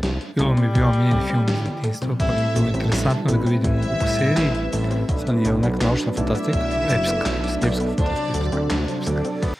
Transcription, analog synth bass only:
0, 0, Header, 1, 2, 480
1, 0, Start_track
1, 0, Tempo, 722892
1, 1459, Time_signature, 4, 2, 24, 8
1, 6335, End_track
2, 0, Start_track
2, 0, Title_t, "Analog synth bass"
2, 0, Program_c, 0, 38
2, 19, Note_on_c, 0, 36, 97
2, 123, Note_off_c, 0, 36, 0
2, 259, Note_on_c, 0, 36, 85
2, 363, Note_off_c, 0, 36, 0
2, 499, Note_on_c, 0, 36, 101
2, 603, Note_off_c, 0, 36, 0
2, 739, Note_on_c, 0, 36, 83
2, 843, Note_off_c, 0, 36, 0
2, 1460, Note_on_c, 0, 33, 93
2, 1564, Note_off_c, 0, 33, 0
2, 1700, Note_on_c, 0, 33, 96
2, 1804, Note_off_c, 0, 33, 0
2, 1820, Note_on_c, 0, 33, 86
2, 1924, Note_off_c, 0, 33, 0
2, 1941, Note_on_c, 0, 33, 102
2, 2044, Note_off_c, 0, 33, 0
2, 2179, Note_on_c, 0, 33, 89
2, 2283, Note_off_c, 0, 33, 0
2, 2420, Note_on_c, 0, 33, 83
2, 2628, Note_off_c, 0, 33, 0
2, 2659, Note_on_c, 0, 45, 81
2, 2868, Note_off_c, 0, 45, 0
2, 2901, Note_on_c, 0, 33, 78
2, 3108, Note_off_c, 0, 33, 0
2, 3142, Note_on_c, 0, 33, 103
2, 3349, Note_off_c, 0, 33, 0
2, 3378, Note_on_c, 0, 35, 96
2, 3483, Note_off_c, 0, 35, 0
2, 3620, Note_on_c, 0, 35, 93
2, 3724, Note_off_c, 0, 35, 0
2, 3740, Note_on_c, 0, 35, 84
2, 3844, Note_off_c, 0, 35, 0
2, 3859, Note_on_c, 0, 35, 100
2, 3963, Note_off_c, 0, 35, 0
2, 4098, Note_on_c, 0, 35, 84
2, 4203, Note_off_c, 0, 35, 0
2, 4339, Note_on_c, 0, 35, 87
2, 4548, Note_off_c, 0, 35, 0
2, 4579, Note_on_c, 0, 30, 82
2, 4788, Note_off_c, 0, 30, 0
2, 4817, Note_on_c, 0, 35, 78
2, 5027, Note_off_c, 0, 35, 0
2, 5059, Note_on_c, 0, 35, 100
2, 5268, Note_off_c, 0, 35, 0
2, 5299, Note_on_c, 0, 38, 101
2, 5403, Note_off_c, 0, 38, 0
2, 5539, Note_on_c, 0, 38, 100
2, 5644, Note_off_c, 0, 38, 0
2, 5660, Note_on_c, 0, 38, 86
2, 5764, Note_off_c, 0, 38, 0
2, 5782, Note_on_c, 0, 38, 105
2, 5885, Note_off_c, 0, 38, 0
2, 6021, Note_on_c, 0, 38, 88
2, 6124, Note_off_c, 0, 38, 0
2, 6258, Note_on_c, 0, 38, 85
2, 6335, Note_off_c, 0, 38, 0
2, 6335, End_track
0, 0, End_of_file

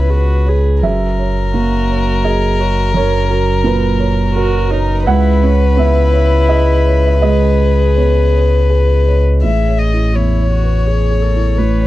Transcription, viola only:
0, 0, Header, 1, 2, 480
1, 0, Start_track
1, 0, Key_signature, 4, "minor"
1, 0, Tempo, 710059
1, 562, Time_signature, 3, 2, 24, 8
1, 3907, Tempo, 731707
1, 6307, Tempo, 710900
1, 7946, End_track
2, 0, Start_track
2, 0, Title_t, "Viola"
2, 0, Program_c, 0, 41
2, 0, Note_on_c, 0, 64, 40
2, 68, Note_on_c, 0, 66, 53
2, 78, Note_off_c, 0, 64, 0
2, 327, Note_on_c, 0, 68, 46
2, 337, Note_off_c, 0, 66, 0
2, 567, Note_off_c, 0, 68, 0
2, 1049, Note_on_c, 0, 66, 56
2, 1519, Note_on_c, 0, 68, 58
2, 1529, Note_off_c, 0, 66, 0
2, 1761, Note_on_c, 0, 66, 50
2, 1771, Note_off_c, 0, 68, 0
2, 1990, Note_off_c, 0, 66, 0
2, 1994, Note_on_c, 0, 70, 67
2, 2221, Note_off_c, 0, 70, 0
2, 2226, Note_on_c, 0, 70, 56
2, 2924, Note_off_c, 0, 70, 0
2, 2939, Note_on_c, 0, 66, 75
2, 3181, Note_on_c, 0, 63, 63
2, 3191, Note_off_c, 0, 66, 0
2, 3422, Note_on_c, 0, 64, 61
2, 3432, Note_off_c, 0, 63, 0
2, 3671, Note_on_c, 0, 61, 54
2, 3681, Note_off_c, 0, 64, 0
2, 3908, Note_on_c, 0, 64, 76
2, 3918, Note_off_c, 0, 61, 0
2, 4861, Note_off_c, 0, 64, 0
2, 4864, Note_on_c, 0, 68, 64
2, 6047, Note_off_c, 0, 68, 0
2, 6304, Note_on_c, 0, 68, 33
2, 6789, Note_on_c, 0, 64, 38
2, 6799, Note_off_c, 0, 68, 0
2, 7026, Note_off_c, 0, 64, 0
2, 7030, Note_on_c, 0, 66, 35
2, 7268, Note_on_c, 0, 68, 40
2, 7278, Note_off_c, 0, 66, 0
2, 7510, Note_on_c, 0, 69, 39
2, 7520, Note_off_c, 0, 68, 0
2, 7752, Note_on_c, 0, 71, 40
2, 7763, Note_off_c, 0, 69, 0
2, 7946, Note_off_c, 0, 71, 0
2, 7946, End_track
0, 0, End_of_file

